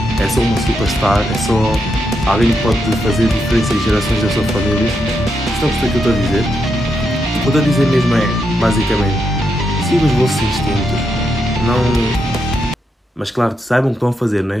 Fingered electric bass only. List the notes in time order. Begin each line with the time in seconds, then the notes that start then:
0.09 D1
0.18 D1
0.29 D1
0.37 E1
0.49 D1
0.58 D1
0.67 D1
0.77 D1
0.86 F1
0.96 D1
1.07 D1
1.16 E1
1.27 D1
1.36 D1
1.48 D1
1.68 D1
1.75 D1
1.87 D1
1.94 E1
2.05 D1
2.15 D1
2.23 D1
2.34 D1
2.43 F1
2.53 D1
2.62 D1
2.73 E1
2.81 D1
2.91 D1
3.02 D1
3.22 D1
3.31 D1
3.41 D1
3.51 E1
3.62 D1
3.71 C2
3.90 D1
4.09 D1
4.21 D1
4.30 E1
4.39 D1
4.49 D1
4.59 D1
4.79 D1
4.88 D1
4.97 D1
5.08 E1
5.17 D1
5.27 C2
5.47 D1
5.66 D#1
5.87 D#1
6.06 D#1
6.25 D#1
6.44 D#1
6.64 C2
6.84 D#1
7.03 D#2
7.23 A#1
7.43 A#1
7.63 A#1
7.83 A#1
8.02 A#1
8.41 A#1
8.61 F1
8.81 G1
8.99 G1
9.20 G1
9.39 G1
9.59 G1
9.79 F2
9.99 G1
10.18 G2
10.39 D1
10.58 D1
10.78 D1
10.98 D1
11.17 D1
11.55 D1
11.76 D1
11.95 D#1
12.15 D#1
12.34 D#1
12.54 D#1